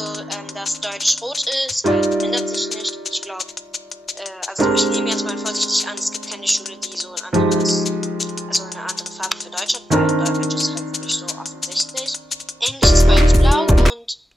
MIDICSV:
0, 0, Header, 1, 4, 480
1, 0, Start_track
1, 0, Key_signature, -3, "major"
1, 0, Tempo, 342857
1, 682, Time_signature, 4, 2, 24, 8
1, 19460, End_track
2, 0, Start_track
2, 0, Title_t, "Felt piano"
2, 0, Program_c, 0, 0
2, 0, Note_on_c, 0, 51, 74
2, 0, Note_on_c, 0, 60, 69
2, 0, Note_on_c, 0, 62, 66
2, 0, Note_on_c, 0, 70, 83
2, 2323, Note_off_c, 0, 51, 0
2, 2329, Note_off_c, 0, 60, 0
2, 2336, Note_off_c, 0, 62, 0
2, 2343, Note_off_c, 0, 70, 0
2, 2578, Note_on_c, 0, 55, 73
2, 2592, Note_on_c, 0, 63, 64
2, 2606, Note_on_c, 0, 65, 64
2, 2620, Note_on_c, 0, 74, 78
2, 6401, Note_off_c, 0, 55, 0
2, 6408, Note_off_c, 0, 63, 0
2, 6415, Note_off_c, 0, 65, 0
2, 6418, Note_on_c, 0, 56, 72
2, 6422, Note_off_c, 0, 74, 0
2, 6428, Note_on_c, 0, 60, 66
2, 6438, Note_on_c, 0, 62, 65
2, 6448, Note_on_c, 0, 67, 67
2, 6460, Note_on_c, 0, 70, 79
2, 10241, Note_off_c, 0, 56, 0
2, 10246, Note_off_c, 0, 60, 0
2, 10251, Note_off_c, 0, 62, 0
2, 10256, Note_off_c, 0, 67, 0
2, 10259, Note_on_c, 0, 53, 70
2, 10262, Note_off_c, 0, 70, 0
2, 10273, Note_on_c, 0, 56, 66
2, 10286, Note_on_c, 0, 63, 64
2, 10301, Note_on_c, 0, 67, 77
2, 13842, Note_off_c, 0, 53, 0
2, 13849, Note_off_c, 0, 56, 0
2, 13855, Note_off_c, 0, 63, 0
2, 13862, Note_off_c, 0, 67, 0
2, 13863, Note_on_c, 0, 51, 73
2, 13879, Note_on_c, 0, 60, 67
2, 13891, Note_on_c, 0, 62, 68
2, 13906, Note_on_c, 0, 70, 81
2, 17684, Note_off_c, 0, 51, 0
2, 17691, Note_off_c, 0, 60, 0
2, 17698, Note_off_c, 0, 62, 0
2, 17705, Note_off_c, 0, 70, 0
2, 17952, Note_on_c, 0, 55, 103
2, 17958, Note_on_c, 0, 63, 93
2, 17966, Note_on_c, 0, 65, 95
2, 17971, Note_on_c, 0, 74, 109
2, 18269, Note_off_c, 0, 55, 0
2, 18272, Note_off_c, 0, 63, 0
2, 18276, Note_off_c, 0, 65, 0
2, 18279, Note_off_c, 0, 74, 0
2, 18304, Note_on_c, 0, 55, 96
2, 18317, Note_on_c, 0, 63, 92
2, 18332, Note_on_c, 0, 65, 88
2, 18346, Note_on_c, 0, 74, 103
2, 19124, Note_off_c, 0, 55, 0
2, 19131, Note_off_c, 0, 63, 0
2, 19138, Note_off_c, 0, 65, 0
2, 19145, Note_off_c, 0, 74, 0
2, 19154, Note_on_c, 0, 55, 77
2, 19158, Note_on_c, 0, 63, 75
2, 19165, Note_on_c, 0, 65, 72
2, 19173, Note_on_c, 0, 74, 84
2, 19460, Note_off_c, 0, 55, 0
2, 19460, Note_off_c, 0, 63, 0
2, 19460, Note_off_c, 0, 65, 0
2, 19460, Note_off_c, 0, 74, 0
2, 19460, End_track
3, 0, Start_track
3, 0, Title_t, "Sub bass"
3, 0, Program_c, 1, 38
3, 17964, Note_on_c, 1, 27, 102
3, 18904, Note_off_c, 1, 27, 0
3, 19164, Note_on_c, 1, 27, 88
3, 19460, Note_off_c, 1, 27, 0
3, 19460, End_track
4, 0, Start_track
4, 0, Title_t, "Drums"
4, 84, Note_on_c, 9, 42, 36
4, 204, Note_off_c, 9, 42, 0
4, 204, Note_on_c, 9, 42, 87
4, 344, Note_off_c, 9, 42, 0
4, 444, Note_on_c, 9, 42, 64
4, 444, Note_on_c, 9, 69, 57
4, 584, Note_off_c, 9, 42, 0
4, 584, Note_off_c, 9, 69, 0
4, 685, Note_on_c, 9, 42, 95
4, 825, Note_off_c, 9, 42, 0
4, 925, Note_on_c, 9, 42, 62
4, 925, Note_on_c, 9, 69, 56
4, 1047, Note_off_c, 9, 42, 0
4, 1047, Note_off_c, 9, 69, 0
4, 1047, Note_on_c, 9, 42, 38
4, 1047, Note_on_c, 9, 69, 27
4, 1165, Note_off_c, 9, 42, 0
4, 1165, Note_on_c, 9, 42, 92
4, 1187, Note_off_c, 9, 69, 0
4, 1285, Note_off_c, 9, 42, 0
4, 1285, Note_on_c, 9, 42, 37
4, 1407, Note_off_c, 9, 42, 0
4, 1407, Note_on_c, 9, 42, 64
4, 1407, Note_on_c, 9, 69, 58
4, 1527, Note_off_c, 9, 42, 0
4, 1527, Note_on_c, 9, 42, 37
4, 1547, Note_off_c, 9, 69, 0
4, 1647, Note_off_c, 9, 42, 0
4, 1647, Note_on_c, 9, 42, 90
4, 1787, Note_off_c, 9, 42, 0
4, 1888, Note_on_c, 9, 42, 65
4, 1888, Note_on_c, 9, 69, 56
4, 2006, Note_off_c, 9, 42, 0
4, 2006, Note_off_c, 9, 69, 0
4, 2006, Note_on_c, 9, 42, 36
4, 2006, Note_on_c, 9, 69, 26
4, 2126, Note_off_c, 9, 42, 0
4, 2126, Note_on_c, 9, 42, 85
4, 2146, Note_off_c, 9, 69, 0
4, 2266, Note_off_c, 9, 42, 0
4, 2365, Note_on_c, 9, 42, 65
4, 2365, Note_on_c, 9, 69, 60
4, 2505, Note_off_c, 9, 42, 0
4, 2505, Note_off_c, 9, 69, 0
4, 2604, Note_on_c, 9, 42, 93
4, 2744, Note_off_c, 9, 42, 0
4, 2843, Note_on_c, 9, 42, 64
4, 2843, Note_on_c, 9, 69, 53
4, 2962, Note_off_c, 9, 69, 0
4, 2962, Note_on_c, 9, 69, 27
4, 2983, Note_off_c, 9, 42, 0
4, 3082, Note_on_c, 9, 42, 87
4, 3102, Note_off_c, 9, 69, 0
4, 3222, Note_off_c, 9, 42, 0
4, 3323, Note_on_c, 9, 42, 65
4, 3323, Note_on_c, 9, 69, 54
4, 3463, Note_off_c, 9, 42, 0
4, 3463, Note_off_c, 9, 69, 0
4, 3562, Note_on_c, 9, 42, 90
4, 3702, Note_off_c, 9, 42, 0
4, 3801, Note_on_c, 9, 42, 65
4, 3801, Note_on_c, 9, 69, 59
4, 3921, Note_off_c, 9, 42, 0
4, 3921, Note_on_c, 9, 42, 37
4, 3941, Note_off_c, 9, 69, 0
4, 4040, Note_off_c, 9, 42, 0
4, 4040, Note_on_c, 9, 42, 88
4, 4180, Note_off_c, 9, 42, 0
4, 4282, Note_on_c, 9, 42, 64
4, 4282, Note_on_c, 9, 69, 55
4, 4422, Note_off_c, 9, 42, 0
4, 4422, Note_off_c, 9, 69, 0
4, 4520, Note_on_c, 9, 42, 90
4, 4660, Note_off_c, 9, 42, 0
4, 4762, Note_on_c, 9, 42, 62
4, 4762, Note_on_c, 9, 69, 55
4, 4881, Note_off_c, 9, 69, 0
4, 4881, Note_on_c, 9, 69, 25
4, 4902, Note_off_c, 9, 42, 0
4, 5000, Note_on_c, 9, 42, 83
4, 5021, Note_off_c, 9, 69, 0
4, 5140, Note_off_c, 9, 42, 0
4, 5240, Note_on_c, 9, 42, 61
4, 5240, Note_on_c, 9, 69, 55
4, 5380, Note_off_c, 9, 42, 0
4, 5380, Note_off_c, 9, 69, 0
4, 5481, Note_on_c, 9, 42, 89
4, 5621, Note_off_c, 9, 42, 0
4, 5721, Note_on_c, 9, 42, 63
4, 5721, Note_on_c, 9, 69, 53
4, 5842, Note_off_c, 9, 42, 0
4, 5842, Note_on_c, 9, 42, 35
4, 5861, Note_off_c, 9, 69, 0
4, 5961, Note_off_c, 9, 42, 0
4, 5961, Note_on_c, 9, 42, 85
4, 6101, Note_off_c, 9, 42, 0
4, 6204, Note_on_c, 9, 42, 62
4, 6204, Note_on_c, 9, 69, 55
4, 6344, Note_off_c, 9, 42, 0
4, 6344, Note_off_c, 9, 69, 0
4, 6441, Note_on_c, 9, 42, 89
4, 6581, Note_off_c, 9, 42, 0
4, 6683, Note_on_c, 9, 42, 61
4, 6683, Note_on_c, 9, 69, 54
4, 6801, Note_off_c, 9, 69, 0
4, 6801, Note_on_c, 9, 69, 25
4, 6823, Note_off_c, 9, 42, 0
4, 6920, Note_on_c, 9, 42, 83
4, 6941, Note_off_c, 9, 69, 0
4, 7060, Note_off_c, 9, 42, 0
4, 7161, Note_on_c, 9, 42, 61
4, 7161, Note_on_c, 9, 69, 53
4, 7301, Note_off_c, 9, 42, 0
4, 7301, Note_off_c, 9, 69, 0
4, 7404, Note_on_c, 9, 42, 87
4, 7544, Note_off_c, 9, 42, 0
4, 7644, Note_on_c, 9, 42, 59
4, 7644, Note_on_c, 9, 69, 54
4, 7765, Note_off_c, 9, 42, 0
4, 7765, Note_on_c, 9, 42, 34
4, 7784, Note_off_c, 9, 69, 0
4, 7885, Note_off_c, 9, 42, 0
4, 7885, Note_on_c, 9, 42, 83
4, 8025, Note_off_c, 9, 42, 0
4, 8122, Note_on_c, 9, 42, 63
4, 8122, Note_on_c, 9, 69, 54
4, 8262, Note_off_c, 9, 42, 0
4, 8262, Note_off_c, 9, 69, 0
4, 8364, Note_on_c, 9, 42, 87
4, 8504, Note_off_c, 9, 42, 0
4, 8604, Note_on_c, 9, 42, 59
4, 8604, Note_on_c, 9, 69, 53
4, 8723, Note_off_c, 9, 42, 0
4, 8723, Note_off_c, 9, 69, 0
4, 8723, Note_on_c, 9, 42, 33
4, 8723, Note_on_c, 9, 69, 26
4, 8842, Note_off_c, 9, 42, 0
4, 8842, Note_on_c, 9, 42, 86
4, 8863, Note_off_c, 9, 69, 0
4, 8982, Note_off_c, 9, 42, 0
4, 9082, Note_on_c, 9, 42, 59
4, 9082, Note_on_c, 9, 69, 53
4, 9204, Note_off_c, 9, 42, 0
4, 9204, Note_on_c, 9, 42, 32
4, 9222, Note_off_c, 9, 69, 0
4, 9321, Note_off_c, 9, 42, 0
4, 9321, Note_on_c, 9, 42, 82
4, 9461, Note_off_c, 9, 42, 0
4, 9564, Note_on_c, 9, 42, 59
4, 9564, Note_on_c, 9, 69, 53
4, 9684, Note_off_c, 9, 42, 0
4, 9684, Note_on_c, 9, 42, 33
4, 9704, Note_off_c, 9, 69, 0
4, 9802, Note_off_c, 9, 42, 0
4, 9802, Note_on_c, 9, 42, 81
4, 9942, Note_off_c, 9, 42, 0
4, 10042, Note_on_c, 9, 42, 57
4, 10042, Note_on_c, 9, 69, 53
4, 10182, Note_off_c, 9, 42, 0
4, 10182, Note_off_c, 9, 69, 0
4, 10280, Note_on_c, 9, 42, 85
4, 10420, Note_off_c, 9, 42, 0
4, 10523, Note_on_c, 9, 42, 58
4, 10523, Note_on_c, 9, 69, 57
4, 10644, Note_off_c, 9, 69, 0
4, 10644, Note_on_c, 9, 69, 26
4, 10663, Note_off_c, 9, 42, 0
4, 10762, Note_on_c, 9, 42, 83
4, 10784, Note_off_c, 9, 69, 0
4, 10902, Note_off_c, 9, 42, 0
4, 11002, Note_on_c, 9, 42, 58
4, 11002, Note_on_c, 9, 69, 55
4, 11142, Note_off_c, 9, 42, 0
4, 11142, Note_off_c, 9, 69, 0
4, 11244, Note_on_c, 9, 42, 85
4, 11384, Note_off_c, 9, 42, 0
4, 11484, Note_on_c, 9, 42, 60
4, 11484, Note_on_c, 9, 69, 59
4, 11607, Note_off_c, 9, 42, 0
4, 11607, Note_on_c, 9, 42, 33
4, 11624, Note_off_c, 9, 69, 0
4, 11726, Note_off_c, 9, 42, 0
4, 11726, Note_on_c, 9, 42, 78
4, 11866, Note_off_c, 9, 42, 0
4, 11966, Note_on_c, 9, 42, 61
4, 11966, Note_on_c, 9, 69, 57
4, 12106, Note_off_c, 9, 42, 0
4, 12106, Note_off_c, 9, 69, 0
4, 12204, Note_on_c, 9, 42, 88
4, 12344, Note_off_c, 9, 42, 0
4, 12445, Note_on_c, 9, 42, 61
4, 12445, Note_on_c, 9, 69, 56
4, 12564, Note_off_c, 9, 69, 0
4, 12564, Note_on_c, 9, 69, 28
4, 12585, Note_off_c, 9, 42, 0
4, 12685, Note_on_c, 9, 42, 90
4, 12704, Note_off_c, 9, 69, 0
4, 12825, Note_off_c, 9, 42, 0
4, 12925, Note_on_c, 9, 42, 63
4, 12925, Note_on_c, 9, 69, 59
4, 13065, Note_off_c, 9, 42, 0
4, 13065, Note_off_c, 9, 69, 0
4, 13167, Note_on_c, 9, 42, 86
4, 13307, Note_off_c, 9, 42, 0
4, 13407, Note_on_c, 9, 42, 59
4, 13407, Note_on_c, 9, 69, 58
4, 13525, Note_off_c, 9, 42, 0
4, 13525, Note_on_c, 9, 42, 33
4, 13547, Note_off_c, 9, 69, 0
4, 13644, Note_off_c, 9, 42, 0
4, 13644, Note_on_c, 9, 42, 82
4, 13784, Note_off_c, 9, 42, 0
4, 13885, Note_on_c, 9, 42, 61
4, 13885, Note_on_c, 9, 69, 57
4, 14025, Note_off_c, 9, 42, 0
4, 14025, Note_off_c, 9, 69, 0
4, 14124, Note_on_c, 9, 42, 89
4, 14264, Note_off_c, 9, 42, 0
4, 14362, Note_on_c, 9, 42, 63
4, 14362, Note_on_c, 9, 69, 59
4, 14485, Note_off_c, 9, 69, 0
4, 14485, Note_on_c, 9, 69, 27
4, 14502, Note_off_c, 9, 42, 0
4, 14604, Note_on_c, 9, 42, 90
4, 14625, Note_off_c, 9, 69, 0
4, 14744, Note_off_c, 9, 42, 0
4, 14842, Note_on_c, 9, 42, 66
4, 14842, Note_on_c, 9, 69, 58
4, 14982, Note_off_c, 9, 42, 0
4, 14982, Note_off_c, 9, 69, 0
4, 15081, Note_on_c, 9, 42, 90
4, 15221, Note_off_c, 9, 42, 0
4, 15321, Note_on_c, 9, 42, 66
4, 15321, Note_on_c, 9, 69, 59
4, 15440, Note_off_c, 9, 42, 0
4, 15440, Note_on_c, 9, 42, 36
4, 15461, Note_off_c, 9, 69, 0
4, 15560, Note_off_c, 9, 42, 0
4, 15560, Note_on_c, 9, 42, 88
4, 15700, Note_off_c, 9, 42, 0
4, 15800, Note_on_c, 9, 42, 67
4, 15800, Note_on_c, 9, 69, 61
4, 15940, Note_off_c, 9, 42, 0
4, 15940, Note_off_c, 9, 69, 0
4, 16039, Note_on_c, 9, 42, 92
4, 16179, Note_off_c, 9, 42, 0
4, 16280, Note_on_c, 9, 42, 64
4, 16280, Note_on_c, 9, 69, 59
4, 16403, Note_off_c, 9, 42, 0
4, 16403, Note_off_c, 9, 69, 0
4, 16403, Note_on_c, 9, 42, 37
4, 16403, Note_on_c, 9, 69, 28
4, 16520, Note_off_c, 9, 42, 0
4, 16520, Note_on_c, 9, 42, 96
4, 16543, Note_off_c, 9, 69, 0
4, 16644, Note_off_c, 9, 42, 0
4, 16644, Note_on_c, 9, 42, 37
4, 16762, Note_off_c, 9, 42, 0
4, 16762, Note_on_c, 9, 42, 66
4, 16762, Note_on_c, 9, 69, 58
4, 16883, Note_off_c, 9, 42, 0
4, 16883, Note_on_c, 9, 42, 38
4, 16902, Note_off_c, 9, 69, 0
4, 17003, Note_off_c, 9, 42, 0
4, 17003, Note_on_c, 9, 42, 92
4, 17143, Note_off_c, 9, 42, 0
4, 17241, Note_on_c, 9, 42, 63
4, 17241, Note_on_c, 9, 69, 59
4, 17362, Note_off_c, 9, 42, 0
4, 17362, Note_off_c, 9, 69, 0
4, 17362, Note_on_c, 9, 42, 36
4, 17362, Note_on_c, 9, 69, 27
4, 17482, Note_off_c, 9, 42, 0
4, 17482, Note_on_c, 9, 42, 91
4, 17502, Note_off_c, 9, 69, 0
4, 17622, Note_off_c, 9, 42, 0
4, 17723, Note_on_c, 9, 42, 65
4, 17723, Note_on_c, 9, 69, 58
4, 17863, Note_off_c, 9, 42, 0
4, 17863, Note_off_c, 9, 69, 0
4, 17961, Note_on_c, 9, 42, 96
4, 17961, Note_on_c, 9, 49, 104
4, 17963, Note_on_c, 9, 36, 121
4, 18101, Note_off_c, 9, 42, 0
4, 18101, Note_off_c, 9, 49, 0
4, 18103, Note_off_c, 9, 36, 0
4, 18202, Note_on_c, 9, 42, 67
4, 18202, Note_on_c, 9, 69, 62
4, 18342, Note_off_c, 9, 42, 0
4, 18342, Note_off_c, 9, 69, 0
4, 18442, Note_on_c, 9, 38, 116
4, 18442, Note_on_c, 9, 42, 99
4, 18582, Note_off_c, 9, 38, 0
4, 18582, Note_off_c, 9, 42, 0
4, 18681, Note_on_c, 9, 46, 73
4, 18681, Note_on_c, 9, 69, 61
4, 18683, Note_on_c, 9, 36, 62
4, 18821, Note_off_c, 9, 46, 0
4, 18821, Note_off_c, 9, 69, 0
4, 18823, Note_off_c, 9, 36, 0
4, 18921, Note_on_c, 9, 42, 96
4, 19061, Note_off_c, 9, 42, 0
4, 19162, Note_on_c, 9, 42, 69
4, 19162, Note_on_c, 9, 69, 62
4, 19163, Note_on_c, 9, 36, 107
4, 19285, Note_off_c, 9, 42, 0
4, 19285, Note_off_c, 9, 69, 0
4, 19285, Note_on_c, 9, 40, 58
4, 19285, Note_on_c, 9, 42, 39
4, 19285, Note_on_c, 9, 69, 28
4, 19303, Note_off_c, 9, 36, 0
4, 19403, Note_off_c, 9, 42, 0
4, 19403, Note_on_c, 9, 38, 117
4, 19403, Note_on_c, 9, 42, 92
4, 19425, Note_off_c, 9, 40, 0
4, 19425, Note_off_c, 9, 69, 0
4, 19460, Note_off_c, 9, 38, 0
4, 19460, Note_off_c, 9, 42, 0
4, 19460, End_track
0, 0, End_of_file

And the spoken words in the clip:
ähm, dass Deutsch rot ist, halt ändert sich nicht und ich glaube, äh, also ich nehme jetzt mal vorsichtig an, es gibt keine Schule, die so ein anderes, also eine andere Farbe für Deutsch hat, weil Deutsch ist halt wirklich so offensichtlich. Englisch ist bei uns blau und